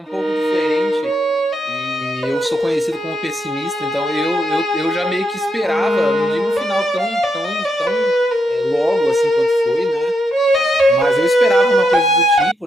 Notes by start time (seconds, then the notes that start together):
0.09 D#4 A#4
1.05 C#5
1.52 D#5
2.23 B4
2.45 A#4
2.93 G#4
5.66 G#3 A#4
6.56 D5
7.00 F5
7.23 D5
7.44 D#5
7.65 D5
7.87 B4
8.31 A#4
10.34 C#5
10.55 D#5
10.80 C#5
11.02 B4
11.93 G#5
12.38 F#5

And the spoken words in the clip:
um pouco diferente e eu sou conhecido como pessimista, então eu, eu, eu já meio que esperava, não digo um final tão, tão, tão é, logo assim quanto foi, né? Mas eu esperava uma coisa do tipo,